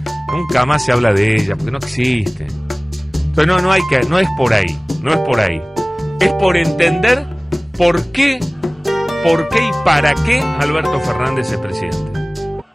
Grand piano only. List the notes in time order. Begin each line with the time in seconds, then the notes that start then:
0.07 A5
0.29 C6
0.73 A5
3.58 A5
3.80 C6
4.23 A5
5.11 G4 A#4 D5 G5
5.76 A4 A5
6.21 G4 A#4 D5 G5
6.64 D4 G4 A#4 D5
6.86 F#4 F#5
8.85 G3 G4 G5
9.07 A#3 A#4 A#5
9.51 G4 G5 G6
9.95 A#3 A#4 A#5
10.39 C4 C5 C6
10.82 F#3 F#4 F#5
11.26 C4 C5 C6
11.70 A3 A4 A5
12.14 G4 G5 G6
12.37 G3 G4 G5
12.59 A#3 A#4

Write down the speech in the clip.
Nunca más se habla de ella, porque no existe. Entonces no, no hay que, no es por ahí, no es por ahí. Es por entender por qué, por qué y para qué Alberto Fernández es presidente.